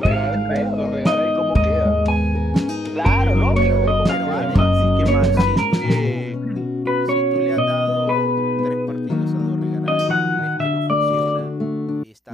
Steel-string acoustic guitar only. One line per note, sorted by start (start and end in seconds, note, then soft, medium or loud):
0.00 1.06 D#4 medium
0.05 1.53 G#2 medium
0.05 0.85 A#4 medium
0.34 1.53 G#3 medium
0.55 1.53 B3 medium
0.85 1.35 A#4 medium
1.06 1.53 D#4 medium
1.35 1.55 A#4 medium
1.55 3.03 G#2 medium
1.55 2.35 A#4 medium
1.85 3.03 G#3 medium
2.06 3.04 B3 medium
2.35 2.86 A#4 medium
2.54 2.69 C#4 medium
2.69 3.05 D#4 soft
2.87 3.84 A#4 medium
3.05 4.53 F#2 medium
3.05 4.05 C#4 medium
3.34 4.54 F#3 medium
3.56 4.54 A#3 medium
3.85 4.33 A#4 medium
4.05 4.55 C#4 medium
4.34 4.53 A#4 medium
4.54 5.55 F#2 medium
4.54 4.81 F#3 medium
4.54 5.04 A#3 medium
4.54 6.32 C#4 medium
4.54 5.33 A#4 medium
4.82 6.03 F#3 medium
5.05 6.04 A#3 medium
5.34 6.04 A#4 medium
5.55 5.83 G#2 medium
5.83 6.06 A#2 medium
6.04 7.55 B2 medium
6.34 7.06 C#4 medium
6.56 6.84 F#4 medium
6.86 7.34 F#4 medium
7.08 7.55 C#4 medium
7.36 7.57 F#4 medium
7.56 9.08 B2 medium
7.87 8.57 B3 medium
8.07 9.06 G#4 medium
8.37 8.87 D#4 medium
8.59 9.06 B3 medium
8.88 9.06 D#4 medium
9.09 10.37 D#3 medium
9.09 10.08 F#3 medium
9.09 9.38 A#3 medium
9.09 9.88 D#4 medium
9.09 9.61 F#4 medium
9.39 10.58 A#3 medium
9.61 11.10 F#4 medium
9.89 9.99 C#4 medium
9.99 10.59 D#4 soft
10.08 10.38 F3 medium
10.38 10.59 D#3 medium
10.59 12.04 D3 medium
10.89 11.59 A3 medium
11.10 12.04 F#4 medium
11.39 11.87 D4 medium
11.60 12.04 A3 medium
11.89 12.04 D4 medium